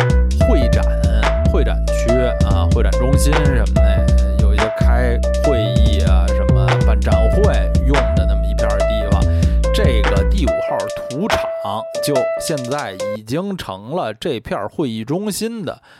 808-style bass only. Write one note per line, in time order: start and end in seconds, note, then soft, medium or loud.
0.10 0.32 B1 loud
0.31 0.40 D2 loud
0.41 0.61 A1 loud
0.62 0.72 A1 loud
0.73 1.02 A1 loud
1.04 1.37 A1 loud
1.36 1.45 E2 loud
1.45 2.37 A1 loud
2.41 2.50 A1 loud
2.50 2.71 E2 loud
2.72 3.12 A1 loud
3.13 3.44 A1 loud
3.46 3.68 A1 loud
3.66 3.76 C2 loud
3.76 3.96 B1 loud
3.97 4.08 B1 loud
4.08 4.38 B1 loud
4.39 4.59 B1 loud
4.81 5.57 B1 loud
5.55 5.75 B2 loud
5.76 5.85 B1 loud
5.86 6.06 D2 loud
6.07 6.47 B1 loud
6.49 6.80 B2 loud
6.81 7.04 B1 loud
7.02 7.11 D2 loud
7.12 7.32 A1 loud
7.33 7.43 A1 loud
7.44 7.74 A1 loud
7.75 8.08 A1 loud
8.07 8.16 E2 loud
8.17 9.08 A1 loud
9.12 9.21 A1 loud
9.22 9.42 E2 loud
9.43 9.83 A1 loud
9.85 10.15 A1 loud
10.17 10.39 A1 loud
10.38 10.47 C2 loud